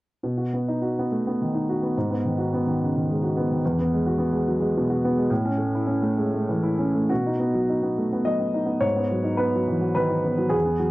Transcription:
0.23 B2
0.37 F#4
0.53 B3
0.68 D#4
0.82 F#4
0.99 B3
1.12 A3
1.27 B3
1.42 D#3
1.54 D#4
1.69 F#4
1.83 B3
1.97 G#2
2.11 B3
2.25 D#3
2.38 F#4
2.54 B3
2.67 D#3
2.82 C#3
2.96 D#3
3.10 G#3
3.23 F#4
3.37 B3
3.51 D#3
3.65 E2
3.79 B3
3.93 G#3
4.06 F#4
4.18 B3
4.32 G#3
4.48 F#3
4.60 G#3
4.77 B2
4.90 F#4
5.05 B3
5.17 G#3
5.30 A2
5.45 C#4
5.58 A3
5.75 E4
5.87 C#4
6.02 A3
6.17 G#3
6.34 A3
6.49 E3
6.63 E4
6.79 C#4
6.95 A3
7.09 B2 F#4
7.27 D#4
7.40 B3
7.54 F#3
7.70 D#4
7.83 B3
7.98 A3
8.13 B3
8.25 F#3 D#5
8.40 B3
8.54 D#4
8.66 B3
8.80 G#2 C#5
8.96 B3
9.11 F#3
9.24 D#4
9.37 B3 B4
9.55 F#3
9.68 E3
9.81 F#3
9.95 D#3 B4
10.09 D#4
10.24 B3
10.38 F#3
10.49 E2 G#4
10.65 B3
10.80 F#3

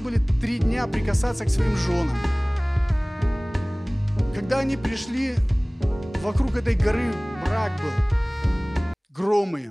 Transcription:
Already playing: G1
0.15 kick
0.28 A#1, kick, ride
0.59 E3 A3 D4, kick, ride
0.63 F#4
0.69 G4
0.93 F#1 E4, cross-stick, hi-hat pedal, ride
1.14 kick
1.26 A1 E4 A#4, ride
1.46 D4 G4, kick, ride
1.56 B1 F3 A#3 D#4, kick, ride
1.60 G#4 A#4
1.91 ride
2.13 G#4
2.24 C#2, cross-stick, hi-hat pedal, ride
2.56 F4, ride
2.76 kick
2.89 F2 D#4, kick, ride
3.19 F3 A#3 D#4 G#4, kick, ride
3.54 F#2, cross-stick, hi-hat pedal, ride
3.86 G#1, ride
4.08 ride
4.17 A#1 G#3 C#4 F#4, kick, ride
4.21 A#4
4.51 ride
4.72 cross-stick, ride
4.84 D2, cross-stick, hi-hat pedal, ride
5.17 ride
5.37 kick, ride
5.49 E2, kick, ride
5.80 G#3 C#4 F#4 G#4, kick, ride
5.91 A#4
6.03 ride
6.14 F#2, cross-stick, hi-hat pedal, ride
6.35 kick
6.47 C#2, cross-stick, ride
6.68 kick, cross-stick, ride
6.78 D#2 D#3 G#3 C#4 F4, kick, ride
6.83 G#4
6.89 F#4
7.12 ride
7.35 F#4
7.46 F#2, cross-stick, hi-hat pedal, ride
7.78 G#4, ride
7.98 muted upright bass stroke, kick
8.10 C#2 A#4, kick, ride
8.42 D#3 G#3 C#4, kick, ride
8.46 F#3
8.75 D#2 F4, cross-stick, hi-hat pedal, ride

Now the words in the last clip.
были три дня прикасаться к своим женам. Когда они пришли, вокруг этой горы мрак был, громы,